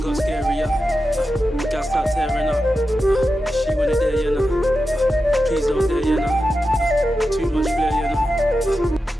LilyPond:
\new Staff \with { instrumentName = "Flute" } { \time 12/8 \key bes \major \tempo 4. = 80 d'16 ees''16 f''16 g''16 ees''16 g''16 f''16 ees''16 d''16 c''16 bes'16 a'16 d'16 ees''16 f''16 g''16 ees''16 g''16 f''16 ees''16 d''16 c''16 bes'16 a'16 | \key ees \lydian g'16 c''16 d''16 ees''16 c''16 ees''16 d''16 bes'16 c''16 bes'16 a'16 g'16 f'16 c''16 d''16 ees''16 c''16 ees''16 d''16 c''16 bes'16 a'16 g'16 f'16 | ees'16 f''16 g''16 a''16 f''16 a''16 f''16 d''16 bes'16 a'16 g'16 f'16 ees'16 f''16 g''16 a''16 f''16 a''16 f''16 d''16 bes'16 g'16 f'16 ees'16 | }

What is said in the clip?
got scarier. Uh, gas start tearing up. Uh, she wanna there, you know. Uh, please don't dare, you know. Uh, too much flair, you know. Uh,